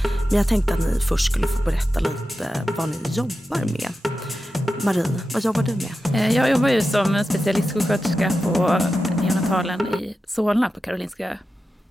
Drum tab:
HH |----------------|xxoxxxoxxxo-xxo-|xxoxxxoxxxo-xxo-|xxoxxxoxxxo-xxo-|
SH |xxxxxxxxxxxxxxxx|xxxxxxxxxxxxxxxx|xxxxxxxxxxxxxxxx|xxxxxxxxxxxxxxxx|
SD |r----r-----r----|r----r----------|r----r----------|----------------|
T2 |----------------|o---o---o---o---|o---o---o---o---|o-o-o-o-o-o-o-o-|
BD |----------------|o---o---o---o---|o---o---o---o---|o---o---o---o---|

HH |xxoxxxoxxxo-----|
SH |xxxxxxxxxxxx----|
SD |--------------rr|
T2 |oooooooooooo----|
BD |o---o---o-------|